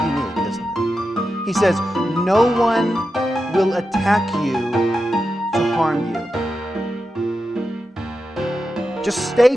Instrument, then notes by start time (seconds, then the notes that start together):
honky-tonk piano
Already playing: D#2 D#5 G5 A#5
0.17 C6
0.36 G3 A#3 D#4 A#5
0.76 A#2 C6
0.97 D6
1.16 G3 A#3 D#4 D#6
1.55 G2 G5 B5 D6
1.76 D6
1.95 F3 B3 D4 B5
2.16 D#6
2.35 D2 G5 B5 D6
2.56 C6
2.75 F3 B3 D4 B5
2.95 D6
3.15 C3 C5 D#5 G5
3.35 G#5
3.54 D#3 G3 D#4 G5
3.94 G2 G#5
4.14 A#5
4.33 D#3 G3 D#4 C6
4.54 G#5
4.73 A#2 A#4 D#5 G5
4.94 G#5
5.13 D#3 G3 D#4 A#5
5.53 A#2 D5 F5 G#5
5.73 G5
5.93 F3 A#3 D4
6.15 F5
6.33 D#2 G4 A#4 D#5
6.75 G3 A#3 D#4
7.15 A#2
7.55 G3 A#3 D#4
7.96 D#2
8.36 D1 D2 C5
8.76 C2
8.96 A#4
9.16 D1 D2
9.38 D5